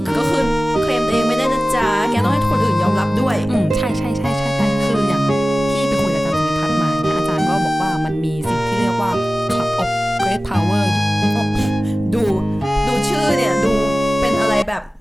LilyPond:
<<
  \new Staff \with { instrumentName = "Harmonica" } { \time 6/8 \key ees \mixolydian \tempo 4. = 58 bes'4 ees''8 ees''8 c''8 bes'8 | c''2 r4 | des''4 ees''8 des''4. | ees''4 ees''8 g''4 r8 |
bes'4 ees''8 ees''8 f''8 g''8 | aes''2 r4 | aes'4 c''8 des''4. | }
  \new Staff \with { instrumentName = "Nylon-string guitar" } { \time 6/8 \key ees \mixolydian << { r2. | r2 ees''16 c''16 c''8 | r2. | r2. |
r2. | r2. | r2. | } \\ { ees8 bes8 g'8 bes4 g'8 | aes,8 ees8 aes8 c'4 ees8 | des8 aes8 f'8 aes'4 aes8 | ees8 bes8 g'8 bes4 g'8 |
bes,8 bes8 g'8 bes4 g'8 | aes,8 ees8 aes8 c'4 ees8 | des8 aes8 f'8 aes4 f'8 | } >> }
>>